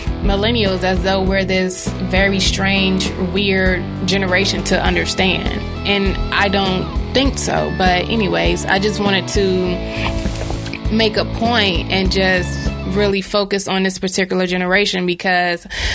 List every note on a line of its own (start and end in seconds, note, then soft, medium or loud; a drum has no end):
0.06 0.36 E1 medium
0.06 0.37 E2 medium
0.06 0.38 B2 loud
0.06 0.38 E3 loud
0.06 2.45 E4 medium
0.06 2.45 G#4 medium
0.06 2.44 B4 medium
0.06 2.46 E5 medium
0.06 kick loud
0.06 closed hi-hat loud
0.35 0.66 E1 medium
0.35 0.61 E2 medium
0.35 0.61 B2 medium
0.35 closed hi-hat medium
0.39 0.63 E2 medium
0.39 0.63 B2 medium
0.66 0.96 B1 loud
0.66 0.97 B2 loud
0.66 0.97 F#3 loud
0.66 0.98 B3 medium
0.66 snare loud
0.66 closed hi-hat medium
0.66 tambourine loud
0.96 1.25 E1 medium
0.96 1.26 E2 loud
0.96 1.26 B2 medium
0.96 1.27 E3 loud
0.96 kick loud
0.96 closed hi-hat medium
1.26 1.55 E1 medium
1.26 1.52 E2 medium
1.26 1.52 B2 medium
1.26 kick medium
1.26 closed hi-hat medium
1.57 closed hi-hat medium
1.86 2.15 B1 medium
1.86 2.16 B2 loud
1.86 2.17 F#3 medium
1.86 2.16 B3 loud
1.86 snare loud
1.86 closed hi-hat loud
1.86 tambourine loud
2.16 2.45 A1 loud
2.16 2.47 A2 medium
2.16 2.47 E3 medium
2.16 2.47 A3 loud
2.16 kick loud
2.16 closed hi-hat medium
2.46 2.75 E1 medium
2.46 2.72 E2 medium
2.46 2.72 B2 medium
2.46 3.66 E4 medium
2.46 3.66 G#4 medium
2.46 3.65 B4 medium
2.46 kick medium
2.46 closed hi-hat medium
2.76 3.05 D2 loud
2.76 3.06 D3 medium
2.76 3.07 A3 medium
2.76 3.07 D4 loud
2.76 closed hi-hat medium
3.06 3.35 E1 loud
3.06 3.36 E2 medium
3.06 3.35 B2 loud
3.06 3.36 E3 loud
3.06 snare loud
3.06 closed hi-hat medium
3.06 tambourine loud
3.36 3.65 E1 medium
3.36 3.61 E2 medium
3.36 3.61 B2 medium
3.36 closed hi-hat medium
3.65 4.23 G1 medium
3.65 4.25 G2 medium
3.65 4.26 D3 loud
3.65 4.26 G3 loud
3.65 4.26 D4 medium
3.65 4.26 G4 medium
3.65 4.26 D5 medium
3.65 4.26 G5 medium
3.65 kick loud
3.65 closed hi-hat medium
3.96 closed hi-hat medium
4.25 4.54 A1 medium
4.25 4.56 A2 medium
4.25 4.57 E3 medium
4.25 4.57 A3 loud
4.25 4.83 E4 medium
4.25 4.83 G#4 medium
4.25 4.84 B4 medium
4.25 4.83 E5 medium
4.25 snare medium
4.41 snare medium
4.56 4.84 G1 medium
4.56 4.85 G2 medium
4.56 4.86 D3 medium
4.56 4.87 G3 medium
4.56 snare medium
4.72 snare medium
4.84 5.07 E1 medium
4.84 5.45 E2 medium
4.84 5.46 B2 loud
4.84 5.47 E3 medium
4.84 5.47 G#3 loud
4.84 5.47 B3 loud
4.84 7.23 E4 medium
4.84 7.23 G#4 medium
4.84 7.23 B4 medium
4.84 7.23 E5 medium
4.84 5.02 G5 loud
4.84 kick loud
4.84 crash loud
4.88 5.49 G#4 loud
5.04 5.18 E5 medium
5.16 5.39 E1 loud
5.16 5.33 G5 medium
5.16 closed hi-hat medium
5.33 5.47 E5 medium
5.46 5.88 E1 medium
5.46 5.75 E2 medium
5.46 5.76 B2 medium
5.46 5.76 E3 medium
5.46 5.77 G#3 medium
5.46 5.77 B3 medium
5.46 5.76 D5 medium
5.46 kick medium
5.46 snare loud
5.46 closed hi-hat loud
5.46 tambourine loud
5.50 5.77 G#4 medium
5.76 6.06 E2 medium
5.76 6.07 B2 loud
5.76 6.07 E3 medium
5.76 6.08 G#3 medium
5.76 6.08 B3 medium
5.76 6.08 G#4 loud
5.76 6.93 E5 medium
5.76 closed hi-hat medium
6.06 6.27 E1 medium
6.06 6.65 E2 medium
6.06 6.66 B2 medium
6.06 6.67 E3 medium
6.06 6.68 G#3 loud
6.06 6.68 B3 loud
6.06 6.68 G#4 loud
6.06 kick medium
6.06 closed hi-hat loud
6.37 6.58 E1 medium
6.37 closed hi-hat medium
6.65 6.88 D2 medium
6.65 6.97 E2 medium
6.65 6.96 B2 medium
6.65 6.97 E3 medium
6.65 6.97 G#3 medium
6.65 6.98 G#4 loud
6.65 snare loud
6.65 closed hi-hat loud
6.65 tambourine loud
6.70 6.98 B3 medium
6.96 7.17 E1 medium
6.96 7.25 E2 medium
6.96 7.25 B2 medium
6.96 7.26 E3 medium
6.96 7.26 G#3 medium
6.96 7.26 B3 medium
6.96 7.26 G#4 loud
6.96 kick medium
6.96 closed hi-hat medium
7.25 7.46 D2 medium
7.25 7.85 D3 medium
7.25 7.87 A3 loud
7.25 9.33 D4 medium
7.25 7.85 D4 loud
7.25 9.34 F#4 medium
7.25 7.87 F#4 loud
7.25 9.34 A4 medium
7.25 9.34 D5 medium
7.25 kick loud
7.25 closed hi-hat medium
7.56 7.77 D2 loud
7.56 7.87 A5 loud
7.56 closed hi-hat medium
7.86 8.28 D2 loud
7.86 8.14 D3 medium
7.86 8.16 A3 medium
7.86 8.16 D4 medium
7.86 8.15 F#4 medium
7.86 8.02 E5 loud
7.86 kick medium
7.86 snare loud
7.86 closed hi-hat loud
7.86 tambourine loud
8.02 8.16 D5 medium
8.15 8.45 D3 medium
8.15 8.46 A3 medium
8.15 8.46 D4 loud
8.15 8.47 F#4 loud
8.15 8.31 B4 medium
8.15 closed hi-hat medium
8.31 8.45 A#4 medium
8.45 8.67 D2 medium
8.45 9.05 D3 loud
8.45 9.06 A3 loud
8.45 9.06 D4 loud
8.45 9.07 F#4 loud
8.45 8.60 A4 loud
8.45 kick medium
8.45 closed hi-hat loud
8.62 8.76 E4 loud
8.76 8.97 D2 medium
8.76 9.06 D4 loud
8.76 closed hi-hat medium
9.05 9.27 B2 medium
9.05 9.35 D3 medium
9.05 9.35 A3 medium
9.05 9.35 D4 medium
9.05 10.22 E4 loud
9.05 9.36 F#4 loud
9.05 snare loud
9.05 closed hi-hat loud
9.05 tambourine loud
9.35 9.56 A1 medium
9.35 9.63 A2 medium
9.35 9.65 E3 loud
9.35 9.64 A3 loud
9.35 12.03 C#4 medium
9.35 9.65 C#4 loud
9.35 12.04 E4 medium
9.35 9.66 E4 medium
9.35 12.03 A4 medium
9.35 12.03 C#5 medium
9.35 kick loud
9.35 crash loud
9.64 9.87 A1 medium
9.64 10.25 A2 loud
9.64 10.26 E3 loud
9.64 10.26 A3 loud
9.64 10.27 C#4 loud
9.64 10.28 E4 loud
9.95 10.17 A1 loud
9.95 closed hi-hat medium
10.25 10.68 A1 medium
10.25 10.54 A2 medium
10.25 10.57 E3 medium
10.25 10.56 A3 medium
10.25 10.57 C#4 medium
10.25 10.58 E4 medium
10.25 kick medium
10.25 snare loud
10.25 closed hi-hat loud
10.25 tambourine loud
10.55 10.84 A2 loud
10.55 10.86 E3 medium
10.55 10.86 A3 medium
10.55 10.86 C#4 loud
10.55 10.88 E4 medium
10.55 closed hi-hat medium
10.85 11.06 A1 medium
10.85 11.45 A2 medium
10.85 11.47 E3 loud
10.85 11.46 A3 loud
10.85 11.46 C#4 loud
10.85 11.48 E4 loud
10.85 kick medium
10.85 closed hi-hat loud
11.16 11.37 A1 medium
11.16 closed hi-hat medium
11.45 11.67 F#2 medium
11.45 11.74 A2 medium
11.45 11.76 E3 medium
11.45 11.76 A3 medium
11.45 11.76 C#4 medium
11.45 11.78 E4 loud
11.45 snare loud
11.45 closed hi-hat loud
11.45 tambourine loud
11.75 11.97 A1 medium
11.75 12.04 A2 medium
11.75 12.06 E3 medium
11.75 12.05 A3 medium
11.75 12.05 C#4 loud
11.75 12.08 E4 medium
11.75 kick medium
11.75 closed hi-hat medium
12.05 12.27 C#2 loud
12.05 12.65 C#3 loud
12.05 12.67 E3 loud
12.05 13.11 G#3 medium
12.05 12.67 G#3 loud
12.05 12.68 C#4 loud
12.05 13.11 E4 medium
12.05 12.68 E4 loud
12.05 13.11 C#5 medium
12.05 kick loud
12.05 closed hi-hat loud
12.35 12.58 C#2 medium
12.35 12.66 A5 loud
12.35 closed hi-hat medium
12.65 13.07 C#2 loud
12.65 12.95 C#3 medium
12.65 12.96 E3 medium
12.65 12.97 G#3 medium
12.65 12.96 C#4 medium
12.65 12.97 E4 medium
12.65 12.83 E5 medium
12.65 kick medium
12.65 snare loud
12.65 closed hi-hat loud
12.65 tambourine loud
12.83 12.97 D5 medium
12.96 13.11 C#3 medium
12.96 13.11 E3 medium
12.96 13.11 G#3 loud
12.96 13.11 C#4 loud
12.96 13.11 E4 loud
12.96 13.11 B4 medium
12.96 closed hi-hat medium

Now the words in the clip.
millennials as though we're this very strange, weird generation to understand, and I don't think so. But anyways, I just wanted to make a point and just really focus on this particular generation because